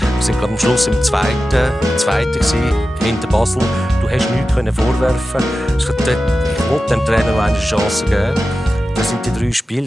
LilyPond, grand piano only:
\new Staff \with { instrumentName = "Grand piano" } { \time 4/4 \key b \major \tempo 4 = 101 <fis b dis' fis'>8 r8 <fis b dis' fis'>8 r8 <gis cis' e' gis'>8 r8 <gis cis' e' gis'>8 r8 | <fis ais dis' fis'>8 r8 <fis ais dis' fis'>8 r8 <fis ais cis' fis'>8 r8 <fis ais cis' fis'>8 r8 | <fis b dis' fis'>8 r8 <fis b dis' fis'>8 r8 <gis cis' e' gis'>8 r8 <gis cis' e' fis'>8 r8 | <fis ais dis' fis'>8 r8 <fis ais dis' gis'>8 r8 <fis ais cis' fis'>8 r8 <fis ais cis' fis'>8 r8 | }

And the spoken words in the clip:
Wir sind, glaube am Schluss im zweiten, zweiten gewesen, hinter Basel. Du hast nichts können vorwerfen. Ich wollte dem Trainer noch eine Chance geben. Das sind die drei Spiele.